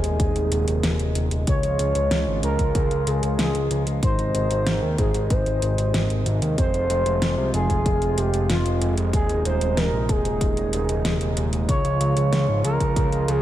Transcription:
Already playing: analog synth pad C3 D#3 G#3 D#4, analog synth lead G#4
0.04 analog synth bass D#1, closed hi-hat
0.20 analog synth bass D#1, kick, closed hi-hat
0.36 analog synth bass D#1, closed hi-hat
0.52 analog synth bass D#1, closed hi-hat
0.68 analog synth bass D#1, closed hi-hat
0.83 analog synth bass D#1, snare, closed hi-hat
0.99 analog synth bass D#1, closed hi-hat
1.15 analog synth bass D#1, closed hi-hat
1.31 analog synth bass D#1, closed hi-hat
1.47 analog synth bass C#2, analog synth pad C#3 F3 G#3 F4, analog synth lead C#5, kick, closed hi-hat
1.63 analog synth bass C#2, closed hi-hat
1.79 analog synth bass C#2, closed hi-hat
1.95 analog synth bass C#2, closed hi-hat
2.11 analog synth bass C#2, snare, closed hi-hat
2.27 analog synth bass G#1
2.43 analog synth bass C#2, analog synth lead A#4, closed hi-hat
2.59 analog synth bass C#2, kick, closed hi-hat
2.75 analog synth bass C#2, kick, closed hi-hat
2.91 analog synth bass C#2, closed hi-hat
3.07 analog synth bass C#2, analog synth lead G#4, closed hi-hat
3.23 analog synth bass C#2, closed hi-hat
3.39 analog synth bass C#2, analog synth lead G#4, snare, closed hi-hat
3.55 analog synth bass C#2, closed hi-hat
3.71 analog synth bass C#2, closed hi-hat
3.87 analog synth bass C#2, closed hi-hat
4.03 analog synth bass G#1, analog synth pad C3 D#3 G#3 D#4, analog synth lead C5, kick, closed hi-hat
4.19 analog synth bass G#1, closed hi-hat
4.35 analog synth bass G#1, closed hi-hat
4.50 analog synth bass G#1, closed hi-hat
4.66 analog synth bass G#1, snare, closed hi-hat
4.82 analog synth bass D#2
4.98 analog synth bass G#1, analog synth lead G#4, kick, closed hi-hat
5.14 analog synth bass G#1, closed hi-hat
5.30 analog synth bass G#1, analog synth lead C5, kick, closed hi-hat
5.46 analog synth bass G#1, closed hi-hat
5.62 analog synth bass G#1, closed hi-hat
5.78 analog synth bass G#1, closed hi-hat
5.94 analog synth bass G#1, snare, closed hi-hat
6.10 analog synth bass G#1, closed hi-hat
6.26 analog synth bass G#1, closed hi-hat
6.42 analog synth bass D#2, closed hi-hat
6.58 analog synth bass F1, analog synth pad F3 F4, analog synth lead C5, kick, closed hi-hat
6.74 analog synth bass F1, closed hi-hat
6.90 analog synth bass F1, closed hi-hat
7.06 analog synth bass F1, closed hi-hat
7.22 analog synth bass F1, snare, closed hi-hat
7.38 analog synth bass C2
7.54 analog synth bass F1, analog synth lead G#4, closed hi-hat
7.70 analog synth bass F1, kick, closed hi-hat
7.86 analog synth bass F1, kick, closed hi-hat
8.01 analog synth bass F1, closed hi-hat
8.17 analog synth bass F1, analog synth lead G4, closed hi-hat
8.33 analog synth bass F1, closed hi-hat
8.49 analog synth bass F1, analog synth lead F4, snare, closed hi-hat
8.65 analog synth bass F1, closed hi-hat
8.81 analog synth bass F1, closed hi-hat
8.97 analog synth bass F1, closed hi-hat
9.13 analog synth bass D#1, analog synth pad D#3 D#4, analog synth lead G#4, kick, closed hi-hat
9.29 analog synth bass D#1, closed hi-hat
9.45 analog synth bass D#1, analog synth lead C5, closed hi-hat
9.61 analog synth bass D#1, closed hi-hat
9.77 analog synth bass D#1, analog synth lead A#4, snare, closed hi-hat
9.93 analog synth bass A#1
10.09 analog synth bass D#1, analog synth lead G#4, kick, closed hi-hat
10.25 analog synth bass D#1, closed hi-hat
10.41 analog synth bass D#1, kick, closed hi-hat
10.57 analog synth bass D#1, closed hi-hat
10.73 analog synth bass D#1, closed hi-hat
10.89 analog synth bass D#1, closed hi-hat
11.05 analog synth bass D#1, snare, closed hi-hat
11.21 analog synth bass D#1, closed hi-hat
11.37 analog synth bass D#1, closed hi-hat
11.53 analog synth bass D#1, closed hi-hat
11.69 analog synth bass C#2, analog synth pad C#3 F3 F4, analog synth lead C#5, kick, closed hi-hat
11.85 analog synth bass C#2, closed hi-hat
12.00 analog synth bass C#2, closed hi-hat
12.16 analog synth bass C#2, closed hi-hat
12.32 analog synth bass C#2, snare, closed hi-hat
12.48 analog synth bass G#1
12.64 analog synth bass C#2, analog synth lead A#4, closed hi-hat
12.80 analog synth bass C#2, kick, closed hi-hat
12.96 analog synth bass C#2, kick, closed hi-hat
13.12 analog synth bass C#2, closed hi-hat
13.28 analog synth bass C#2, analog synth lead G#4, closed hi-hat

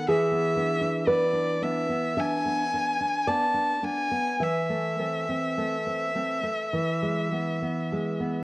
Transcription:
0.08 nylon-string guitar E3 G#4, violin E5
0.32 nylon-string guitar B3
0.56 nylon-string guitar B3 D4
0.81 nylon-string guitar D4
1.07 nylon-string guitar B3 B4, violin D5
1.33 nylon-string guitar D4
1.62 nylon-string guitar B3 D4, violin E5
1.89 nylon-string guitar B3
2.17 nylon-string guitar D4 E5, violin G#5
2.45 nylon-string guitar B3
2.73 nylon-string guitar B3 D4
3.01 nylon-string guitar D4
3.27 nylon-string guitar B3 D5, violin A5
3.54 nylon-string guitar D4
3.83 nylon-string guitar B3 D4, violin G#5
4.11 nylon-string guitar B3
4.40 nylon-string guitar E3 E5, violin E5
4.69 nylon-string guitar A3
4.99 nylon-string guitar A3 C4
5.29 nylon-string guitar C4
5.58 nylon-string guitar A3
5.86 nylon-string guitar C4
6.15 nylon-string guitar A3 C4
6.43 nylon-string guitar A3
6.73 nylon-string guitar E3
7.02 nylon-string guitar G#3
7.32 nylon-string guitar G#3 B3
7.62 nylon-string guitar B3
7.92 nylon-string guitar G#3
8.20 nylon-string guitar B3

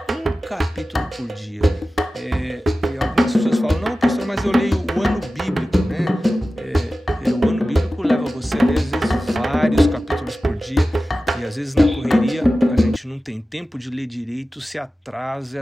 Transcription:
0.09 cowbell, djembe slap, shekere
0.25 bombo low, djembe tone
0.43 cowbell, djembe slap
0.60 djembe slap, djembe bass, shekere
0.78 cowbell, djembe tone, shekere
0.95 bombo rim, bombo low, djembe slap
1.12 cowbell, shekere
1.30 bombo rim, cowbell, djembe slap
1.63 bombo low, cowbell, djembe tone, djembe bass, shekere
1.82 djembe slap, djembe tone
1.98 bombo rim, djembe slap, djembe tone, shekere
2.15 bombo rim, cowbell, shekere
2.32 bombo low, djembe slap, djembe tone, shekere
2.50 cowbell
2.66 bombo rim, djembe tone, djembe bass, shekere
2.83 cowbell, djembe slap, djembe tone, shekere
3.01 bombo rim, bombo low, djembe slap, shekere
3.18 talking drum B3, cowbell, djembe slap, shekere
3.35 talking drum A3, cowbell
3.46 talking drum B3
3.52 talking drum A3, bombo rim
3.69 bombo low, cowbell, djembe slap, djembe bass, shekere
3.86 bombo rim, djembe slap, djembe tone
4.02 talking drum B3, bombo rim, cowbell, djembe slap
4.20 cowbell, djembe slap, shekere
4.37 bombo low, djembe slap, shekere
4.46 talking drum A3
4.54 talking drum B3, bombo rim, cowbell, djembe slap
4.71 djembe slap, djembe bass, shekere
4.88 cowbell, djembe slap, djembe tone, shekere
4.96 talking drum A3
5.05 talking drum A3, bombo rim, bombo low, djembe slap, shekere
5.22 cowbell, djembe slap, shekere
5.39 bombo rim, cowbell, djembe slap
5.48 talking drum F#3
5.56 talking drum E3, djembe slap
5.73 talking drum F#3, bombo low, cowbell, djembe slap, djembe bass, shekere
5.91 bombo rim, djembe slap, djembe tone
5.99 talking drum E3
6.07 talking drum F#3, bombo rim, cowbell, djembe slap
6.24 talking drum A3, cowbell, djembe slap, shekere
6.41 bombo low, shekere
6.58 bombo rim, cowbell
6.75 djembe slap, djembe tone, djembe bass, shekere
6.91 cowbell, djembe tone, shekere
7.08 bombo rim, bombo low, djembe slap, djembe tone, shekere
7.25 talking drum B3, cowbell, djembe slap, shekere
7.42 talking drum A3, bombo rim, cowbell, djembe slap, djembe tone
7.61 talking drum A3
7.76 bombo low, cowbell, djembe slap, djembe tone, djembe bass, shekere
7.92 bombo rim, djembe slap, djembe tone
8.04 talking drum D4
8.09 talking drum B3, bombo rim, cowbell, djembe slap
8.26 cowbell, djembe slap, shekere
8.44 bombo low, shekere
8.52 talking drum A3, djembe slap
8.60 talking drum B3, bombo rim, cowbell, djembe slap
8.68 djembe tone
8.76 djembe slap, djembe bass, shekere
8.93 cowbell, djembe slap, djembe tone, shekere
9.02 talking drum A3, djembe slap
9.10 talking drum B3, bombo rim, bombo low, djembe slap, djembe tone, shekere
9.28 talking drum A3, cowbell, djembe slap, shekere
9.36 djembe slap
9.44 bombo rim, cowbell, djembe slap
9.53 talking drum B3, djembe tone
9.63 talking drum A3
9.78 talking drum D4, bombo low, cowbell, djembe slap, djembe tone, djembe bass, shekere
9.94 djembe slap, shekere
10.10 bombo rim, cowbell, djembe slap, djembe tone
10.27 bombo rim, cowbell, djembe slap, shekere
10.43 bombo low, djembe slap, djembe tone
10.61 cowbell
10.77 djembe slap, djembe tone, djembe bass, shekere
10.93 cowbell, djembe slap, djembe tone
10.95 djembe tone
11.11 bombo rim, bombo low, djembe slap
11.27 cowbell, djembe slap, shekere
11.44 bombo rim, cowbell, shekere
11.62 shekere
11.77 talking drum D4, bombo low, cowbell, djembe bass, shekere
11.94 djembe tone
12.05 talking drum B3
12.11 talking drum A3, bombo rim, cowbell, djembe slap
12.28 cowbell, shekere
12.41 talking drum D4, bombo low
12.46 talking drum B3
12.61 talking drum B3, cowbell, djembe slap
12.78 talking drum A3, djembe slap, djembe bass, shekere

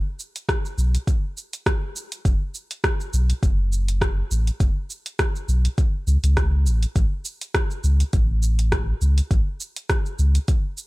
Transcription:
0.20 shaker
0.36 closed hi-hat, shaker
0.49 kick, cross-stick, closed hi-hat, shaker
0.65 shaker
0.78 sub bass B1, shaker
0.95 closed hi-hat, shaker
1.07 kick, closed hi-hat, shaker
1.37 shaker
1.53 closed hi-hat, shaker
1.66 kick, cross-stick, closed hi-hat, shaker
1.96 shaker
2.12 closed hi-hat, shaker
2.25 sub bass F#1, kick, closed hi-hat, shaker
2.55 shaker
2.71 closed hi-hat, shaker
2.84 kick, cross-stick, closed hi-hat, shaker
3.00 shaker
3.13 sub bass B1, shaker
3.30 closed hi-hat, shaker
3.43 sub bass F#1, kick, closed hi-hat, shaker
3.72 shaker
3.88 closed hi-hat, shaker
4.01 kick, cross-stick, closed hi-hat, shaker
4.31 sub bass A1, shaker
4.47 closed hi-hat, shaker
4.60 sub bass F#1, kick, closed hi-hat, shaker
4.90 shaker
5.06 closed hi-hat, shaker
5.19 kick, cross-stick, closed hi-hat, shaker
5.36 shaker
5.48 sub bass B1, shaker
5.65 closed hi-hat, shaker
5.78 kick, closed hi-hat, shaker
6.07 sub bass C#2, shaker
6.23 sub bass C#2, closed hi-hat, shaker
6.37 kick, cross-stick, closed hi-hat, shaker
6.66 sub bass A1, shaker
6.83 closed hi-hat, shaker
6.95 sub bass A1, kick, closed hi-hat, shaker
7.25 shaker
7.41 closed hi-hat, shaker
7.54 kick, cross-stick, closed hi-hat, shaker
7.71 shaker
7.84 sub bass C#2, shaker
8.00 closed hi-hat, shaker
8.13 sub bass A1, kick, closed hi-hat, shaker
8.43 shaker
8.59 closed hi-hat, shaker
8.72 kick, cross-stick, closed hi-hat, shaker
9.01 sub bass C#2, shaker
9.18 closed hi-hat, shaker
9.31 sub bass A1, kick, closed hi-hat, shaker
9.60 shaker
9.76 closed hi-hat, shaker
9.90 kick, cross-stick, closed hi-hat, shaker
10.06 shaker
10.19 sub bass C#2, shaker
10.35 closed hi-hat, shaker
10.48 kick, closed hi-hat, shaker
10.78 shaker

